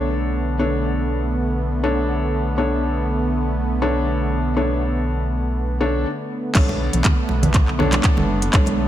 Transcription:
Already playing: analog synth bass B1, analog synth pad D3 A3 B3, felt piano D4 A4 C#5
0.59 felt piano D4 A4 C#5
1.84 felt piano D4 A4 C#5
2.58 felt piano D4 A4 C#5
3.82 felt piano D4 A4 C#5
4.57 felt piano D4 A4 C#5
5.81 felt piano D4 A4 C#5
6.55 analog synth bass B1, analog synth pad D3 A3 B3, felt piano D4 A4 C#5, kick, clap, closed hi-hat, crash, high conga
6.69 muted conga, high conga
6.93 analog synth bass B1, closed hi-hat, mid tom
7.04 kick, clap, closed hi-hat, muted conga, low conga
7.29 analog synth bass B1, muted conga
7.43 closed hi-hat, mid tom, low conga
7.54 kick, clap, closed hi-hat, muted conga
7.68 analog synth bass B1, clap
7.79 felt piano D4 A4 C#5, low conga
7.92 clap, closed hi-hat, muted conga, high conga
8.04 kick, clap, closed hi-hat, mid tom
8.17 analog synth bass F#1, muted conga, high conga, low conga
8.42 closed hi-hat, muted conga
8.53 analog synth bass B1, felt piano D4 A4 C#5, kick, clap, closed hi-hat, high conga
8.66 closed hi-hat, muted conga, high conga

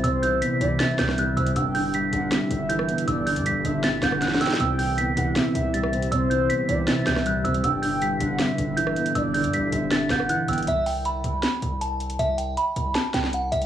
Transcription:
Already playing: felt piano C3 E3 G3 B3 C4, ambient pad C3 G3 E4 G4
0.04 808-style bass C2, felt piano C3, soft synth lead C5, synth bell E6, closed hi-hat
0.23 felt piano E3, synth bell G6, closed hi-hat
0.42 felt piano B3, synth bell B6, closed hi-hat
0.61 808-style bass C2, felt piano E3, soft synth lead D5, closed hi-hat
0.79 felt piano C3, soft synth lead E5, synth bell A6, snare, closed hi-hat
0.99 808-style bass C2, felt piano E3, synth bell G6, cross-stick, snare, closed hi-hat
1.09 cross-stick, snare
1.18 felt piano G3, synth bell F#6, closed hi-hat
1.37 808-style bass C2, felt piano C4, synth bell E6, closed hi-hat
1.47 closed hi-hat
1.56 808-style bass G1, felt piano G2, ambient pad D3, soft synth lead G5, synth bell E6, closed hi-hat
1.75 felt piano D3, synth bell G6, open hi-hat
1.94 felt piano G3, synth bell B6, closed hi-hat
2.13 808-style bass G1, felt piano D3, soft synth lead F#5, closed hi-hat
2.32 felt piano G2, soft synth lead E5, snare, closed hi-hat
2.51 808-style bass G1, felt piano D3, closed hi-hat
2.69 felt piano E3, synth bell G6, closed hi-hat
2.79 cross-stick
2.89 felt piano B3, closed hi-hat
2.98 closed hi-hat
3.08 808-style bass G1, felt piano G2, soft synth lead D5, synth bell E6, closed hi-hat
3.26 felt piano D3, synth bell G6, closed hi-hat, open hi-hat
3.36 808-style bass G2, closed hi-hat
3.46 felt piano G3, synth bell B6, closed hi-hat
3.50 808-style bass G1
3.65 808-style bass G1, felt piano D3, soft synth lead E5, closed hi-hat
3.84 felt piano G2, synth bell A6, snare, closed hi-hat
4.03 808-style bass G1, felt piano D3, soft synth lead F#5, synth bell G6, cross-stick, snare, closed hi-hat
4.12 cross-stick
4.22 felt piano E3, synth bell F#6, snare, closed hi-hat
4.28 snare
4.34 snare
4.41 felt piano B3, soft synth lead G5, synth bell E6, snare, closed hi-hat
4.46 snare, closed hi-hat
4.50 snare, closed hi-hat
4.55 closed hi-hat
4.59 808-style bass C2, ambient pad C3 G3, felt piano C3, soft synth lead G5, synth bell E6, closed hi-hat
4.79 felt piano E3, synth bell G6, open hi-hat
4.98 felt piano B3, synth bell B6, closed hi-hat
5.17 808-style bass C2, felt piano E3, soft synth lead F#5, closed hi-hat
5.36 felt piano C3, soft synth lead E5, snare, closed hi-hat
5.55 808-style bass C2, felt piano E3, closed hi-hat
5.74 felt piano G3, synth bell A6, closed hi-hat
5.83 cross-stick
5.93 felt piano C4, closed hi-hat
6.02 closed hi-hat
6.11 808-style bass C2, felt piano C3, soft synth lead C5, synth bell E6, closed hi-hat
6.30 felt piano E3, synth bell G6, closed hi-hat
6.50 felt piano B3, synth bell B6, closed hi-hat
6.69 808-style bass C2, felt piano E3, soft synth lead D5, closed hi-hat
6.87 felt piano C3, soft synth lead E5, synth bell A6, snare, closed hi-hat
7.07 808-style bass C2, felt piano E3, synth bell G6, cross-stick, snare, closed hi-hat
7.16 cross-stick, snare
7.26 felt piano G3, synth bell F#6, closed hi-hat
7.44 808-style bass C2, felt piano C4, synth bell E6, closed hi-hat
7.54 closed hi-hat
7.63 808-style bass G1, felt piano G2, ambient pad D3 E4 B4, soft synth lead G5, synth bell E6, closed hi-hat
7.82 felt piano D3, synth bell G6, open hi-hat
8.01 felt piano G3, synth bell B6, closed hi-hat
8.20 808-style bass G1, felt piano D3, soft synth lead F#5, closed hi-hat
8.39 felt piano G2, soft synth lead E5, snare, closed hi-hat
8.58 808-style bass G1, felt piano D3, closed hi-hat
8.77 felt piano E3, synth bell G6, closed hi-hat
8.87 cross-stick
8.97 felt piano B3, closed hi-hat
9.06 closed hi-hat
9.15 808-style bass G1, felt piano G2, soft synth lead D5, synth bell E6, closed hi-hat
9.34 felt piano D3, synth bell G6, closed hi-hat, open hi-hat
9.44 808-style bass G2, closed hi-hat
9.53 felt piano G3, synth bell B6, closed hi-hat
9.58 808-style bass G1
9.72 808-style bass G1, felt piano D3, soft synth lead E5, closed hi-hat
9.91 felt piano G2, synth bell A6, snare, closed hi-hat
10.10 808-style bass G1, felt piano D3, soft synth lead F#5, synth bell G6, cross-stick, snare, closed hi-hat
10.20 cross-stick
10.29 felt piano E3, synth bell F#6, closed hi-hat
10.48 808-style bass G1, felt piano B3, soft synth lead G5, synth bell E6, closed hi-hat
10.53 closed hi-hat
10.58 closed hi-hat
10.63 closed hi-hat
10.67 808-style bass C2, synth bell E5, closed hi-hat
10.86 synth bell G5, open hi-hat
11.05 synth bell B5, closed hi-hat
11.24 808-style bass C2, closed hi-hat
11.43 snare, closed hi-hat
11.62 808-style bass C2, closed hi-hat
11.81 synth bell A5, closed hi-hat
12.00 closed hi-hat
12.10 closed hi-hat
12.19 808-style bass C2, synth bell E5, closed hi-hat
12.38 synth bell G5, closed hi-hat
12.57 synth bell B5, closed hi-hat
12.76 808-style bass C2, closed hi-hat
12.95 synth bell A5, snare, closed hi-hat
13.14 808-style bass C2, synth bell G5, snare, closed hi-hat
13.24 snare
13.33 synth bell F#5, closed hi-hat
13.52 808-style bass C2, synth bell E5, closed hi-hat
13.62 closed hi-hat

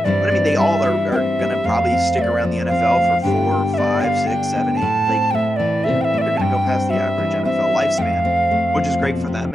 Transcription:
0.04 nylon-string guitar G2 E3 G3 C4 E4, tin whistle D5
0.32 nylon-string guitar C4
0.57 nylon-string guitar G3, tin whistle E5
0.84 nylon-string guitar E3
1.12 nylon-string guitar C4, tin whistle G5
1.16 tin whistle E5
1.39 nylon-string guitar G3
1.64 nylon-string guitar F2 A3, tin whistle F5
1.91 nylon-string guitar C4
2.18 nylon-string guitar A3, tin whistle D5 E5
2.44 nylon-string guitar F3
2.68 nylon-string guitar C4, tin whistle F5
2.98 nylon-string guitar A3
3.22 nylon-string guitar G2 D3 B3 D4, tin whistle G5
3.27 nylon-string guitar G4
3.51 nylon-string guitar D4
3.74 tin whistle D5 E5
3.78 nylon-string guitar B3
4.01 nylon-string guitar D3, tin whistle F5 G5
4.27 nylon-string guitar D4, tin whistle G5
4.56 nylon-string guitar B3
4.77 tin whistle A5
4.81 nylon-string guitar A2 A3
5.08 nylon-string guitar C4
5.31 nylon-string guitar A3, tin whistle G5
5.35 tin whistle E5
5.56 nylon-string guitar E3, tin whistle D5
5.84 tin whistle E5
5.89 nylon-string guitar C4
6.01 tin whistle E5 G5
6.14 nylon-string guitar A3
6.18 tin whistle D5 E5
6.37 nylon-string guitar G2 G3, tin whistle G5 A5
6.67 nylon-string guitar C4
6.90 nylon-string guitar G3, tin whistle E5
7.18 nylon-string guitar E3
7.45 nylon-string guitar C4, tin whistle E5
7.73 nylon-string guitar G3
7.98 nylon-string guitar F2 A3, tin whistle F5 G5
8.25 nylon-string guitar C4
8.51 nylon-string guitar A3
8.76 nylon-string guitar F3
9.02 nylon-string guitar B2
9.28 nylon-string guitar C3

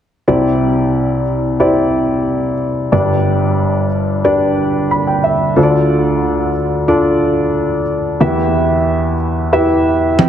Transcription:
0.28 grand piano C2 C3 E4 G4 C5 D5
1.60 grand piano E4 G4 C5 D5
2.92 grand piano G1 G2 D4 G4 B4 D5
4.24 grand piano D4 G4 B4 D5
4.91 grand piano B5
5.07 grand piano G5
5.24 grand piano E5
5.56 grand piano D2 D3 D4 F4 A4 C5
5.63 grand piano D5
6.88 grand piano D4 F4 A4 D5
8.20 grand piano E2 E3 E4 G4 B4 E5
9.53 grand piano E4 G4 B4 E5
10.19 grand piano G5, high tom

